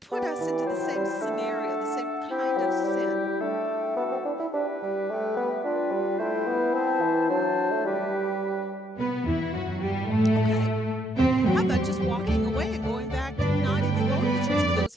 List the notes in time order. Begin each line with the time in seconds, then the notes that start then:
0.12 B3 G4 D5 G5
0.40 E3
0.67 F#3 E4 C5
0.95 G3
1.21 A3 D4 A4 F#5
2.30 C4 E4 G4 G5
2.57 F#3
2.84 G3 G4 G5
3.26 G3
3.41 A3 D4 A4 G5
3.96 B3 F#4 A4 F#5
4.11 C4
4.25 D4 E4
4.40 E4
4.53 D4 G4 B4 G5
4.82 G3
5.10 A3
5.37 B3
5.64 D4 F4 B4 G5
5.91 G3
6.19 A3 E4 C5 G5
6.46 B3
6.74 C4 C5 A5
7.01 E3
7.29 F#3 D4 C5 A5
7.72 A3
7.85 G3 G4 B4 G5
8.98 B2 B3 B4
9.26 E2 E3 E4
9.54 F#2 F#3 F#4
9.81 G2 G3 G4
10.08 A2 A3 A4
11.17 E2 C4 G4 C5 G5
11.44 E2 F#3 F#4 G4 C5 G5
11.72 E2 G3 G4 C5 G5
11.99 E2 G4 C5 G5
12.14 G3 G4
12.26 D2 A3 A4 D5 G5
12.54 D2 A4 D5 G5
12.82 D2 A4 D5 F#5
13.10 D2 A4 D5 F#5
13.38 G2 D4 B4 D5 G5
13.66 G3 G4
13.80 B3 B4
13.93 A3 A4 D5
14.07 C4 C5
14.21 B3 B4
14.48 F2 D4 D5
14.76 G3 G4